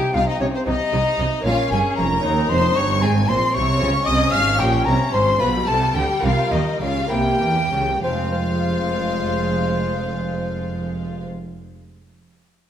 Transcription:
Already playing: C3 C4 D#4 G4 G5
0.14 C2 C3 D#4 F4 F5
0.27 D#4 D#5
0.40 C2 C3 C#4 D#4 C#5
0.54 C4 C5
0.66 C2 C3 D#4 D#5
0.93 C2 C3 D#4
1.19 C2 C3 D#4
1.41 A#1 A#3 C#4
1.45 A#2 C#4 F4 F5
1.71 G1 G2 G#4 G#5
1.96 F1 F2 A#4 A#5
2.21 D#2 C#4 D#4
2.49 F1 F2 C5 C6
2.76 G1 G2 C#5 C#6
2.98 G#1 G#3 C4 D#4 G#5
3.03 G#2 C4 G#4 G#5
3.28 A#1 A#2 C5 C6
3.54 C2 C3 C#5 C#6
3.77 C#2 G#3 C4 F4
3.81 C#3 C#4
4.06 C2 C3 D#5 D#6
4.32 G#1 G#2 F5 F6
4.58 A#1 A#2 C#4 G4 G5
4.85 C2 C3 A#4 A#5
5.13 G#1 G#2 C5 C6
5.38 B1 B2 G3 D4 F4 B4 B5
5.67 C2 C3 A4 A5
5.94 D2 D3 G4 G5
6.20 C2 C3 A#3 F4 F5
6.24 C3 F4
6.51 D#2 D#3 D#4 D#5
6.80 C#2 C#3 F4 F5
7.08 C2 C3 A#3 E4 G5
7.12 G4
7.41 E2 E3
7.72 C#2 C#3
8.03 F1 F2 F3 G#3 F4 C5 F5
8.11 G#3
8.18 C4
8.25 F4
8.32 C5

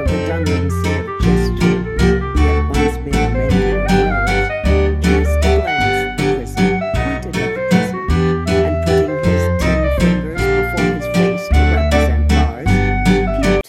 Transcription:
0.05 F2 F3 C4 D#4 A4 C5
0.29 B4
0.44 F3 C4 D#4 A4
0.69 G4
0.84 F3 C4 D#4 A4
1.07 G4
1.20 A#1 D3 F3 A#3 D4 F4 G4
1.59 A#1 D3 F3 A#3 D4 G4
1.84 A4
1.96 C2 D3 F3 A#3 D4 G4 A#4
2.21 G4
2.35 D2 D3 A3 C4 F#4 A4
2.72 B1 D3 A3 C4 F#4 A4
3.11 A1 D3 A3 C4 F#4 A4
3.34 C5
3.49 G1 D3 F#3 B3 D4 G4 B4
3.72 D5
3.87 D3 F#3 B3 D4 G4 G5
4.10 F5
4.27 D3 F#3 B3 D4 G4 F#5
4.49 D#5
4.64 D2 D3 F#3 B3 D4 G4 D5
4.88 F#4
5.03 D3 F#3 B3 D4 G4 A4
5.26 D5
5.42 D3 F#3 B3 D4 G4 E5
5.67 F#5
5.79 G1 D3 F#3 B3 D4 G4
6.18 D3 F#3 B3 D4 G4
6.56 D3 F#3 B3 D4 G4 F#5
6.81 E5
6.94 B1 B2 F#3 A3 D#4 F#4 D#5
7.20 F#4
7.33 B2 F#3 A3 D#4 F#4 A4
7.56 C5
7.71 B2 F#3 A3 D#4 F#4 B4
7.93 F#4
8.08 E2 E3 B3 D4 G4
8.46 E3 B3 D4 G4 E5
8.86 E3 B3 D4 G4
9.08 C5
9.23 F2 F3 C4 D#4 A4
9.60 C2 F3 C4 D#4 A4 D#5
9.84 D5
9.98 B1 F3 C4 D#4 A4 C5
10.35 A#1 D3 F3 A#3 D4 G4 F5
10.77 D3 F3 A#3 D4 G4
11.00 D5
11.14 D3 F3 A#3 D4 G4
11.51 D2 D3 A3 C4 F#4 F#5
11.55 A4
11.77 E5
11.91 D3 A3 C4 F#4 A4 D5
12.29 D3 A3 C4 F#4 A4
12.66 G1 D3 F#3 B3 D4 G4 F#5
13.05 D3 F#3 B3 D4 G4
13.27 E5
13.42 D3 F#3 B3 D4 G4 D5

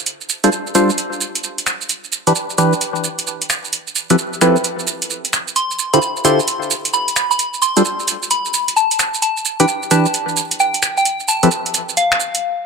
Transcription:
0.06 closed hi-hat, shaker
0.21 shaker
0.29 shaker
0.44 G3 D4 F4 A4 C5, closed hi-hat, shaker
0.52 shaker
0.67 shaker
0.75 G3 D4 F4 A4 C5, closed hi-hat, shaker
0.90 shaker
0.98 closed hi-hat, shaker
1.13 shaker
1.21 shaker
1.35 closed hi-hat, shaker
1.44 shaker
1.58 closed hi-hat, shaker
1.66 finger snap, closed hi-hat, shaker
1.81 shaker
1.89 closed hi-hat, shaker
2.04 shaker
2.12 shaker
2.27 E3 D4 G4 B4, closed hi-hat, shaker
2.35 shaker
2.50 shaker
2.58 E3 D4 G4 B4, closed hi-hat, shaker
2.73 shaker
2.81 closed hi-hat, shaker
2.96 shaker
3.04 shaker
3.19 closed hi-hat, shaker
3.27 shaker
3.42 closed hi-hat, shaker
3.50 finger snap, closed hi-hat, shaker
3.64 shaker
3.73 closed hi-hat, shaker
3.87 shaker
3.96 shaker
4.10 F3 C4 E4 G4 A4 B4, closed hi-hat, shaker
4.18 shaker
4.33 shaker
4.41 F3 C4 E4 G4 A4 B4, finger snap, closed hi-hat, shaker
4.56 shaker
4.64 closed hi-hat, shaker
4.79 shaker
4.87 shaker
5.02 closed hi-hat, shaker
5.10 shaker
5.25 closed hi-hat, shaker
5.33 finger snap, closed hi-hat, shaker
5.48 shaker
5.56 C6, closed hi-hat, shaker
5.71 shaker
5.79 shaker
5.93 D3 E4 F4 G4 A4 C5 B5, closed hi-hat, shaker
6.02 shaker
6.17 shaker
6.25 D3 E4 F4 G4 A4 C5 C6, closed hi-hat, shaker
6.39 shaker
6.48 closed hi-hat, shaker
6.62 shaker
6.71 shaker
6.85 closed hi-hat, shaker
6.93 B5, shaker
7.08 closed hi-hat, shaker
7.16 finger snap, closed hi-hat, shaker
7.31 B5, shaker
7.39 closed hi-hat, shaker
7.54 shaker
7.62 C6, shaker
7.77 G3 D4 F4 A4 C5, closed hi-hat, shaker
7.85 shaker
8.00 shaker
8.08 closed hi-hat, shaker
8.23 shaker
8.31 B5, closed hi-hat, shaker
8.45 shaker
8.54 shaker
8.68 closed hi-hat, shaker
8.76 A5, shaker
8.91 closed hi-hat, shaker
8.99 finger snap, closed hi-hat, shaker
9.14 shaker
9.22 A5, closed hi-hat, shaker
9.37 shaker
9.45 shaker
9.60 E3 D4 G4 B4 G5, closed hi-hat, shaker
9.68 shaker
9.83 shaker
9.91 E3 D4 G4 B4 A5, closed hi-hat, shaker
10.06 shaker
10.14 closed hi-hat, shaker
10.29 shaker
10.37 shaker
10.51 closed hi-hat, shaker
10.60 G5, shaker
10.74 closed hi-hat, shaker
10.83 finger snap, closed hi-hat, shaker
10.97 G5, shaker
11.05 closed hi-hat, shaker
11.20 shaker
11.28 A5, shaker
11.43 F3 C4 E4 G4 A4 B4, closed hi-hat, shaker
11.51 shaker
11.66 closed hi-hat, shaker
11.74 closed hi-hat, shaker
11.89 shaker
11.97 F5, closed hi-hat, shaker
12.12 finger snap, shaker
12.20 shaker
12.35 closed hi-hat, shaker

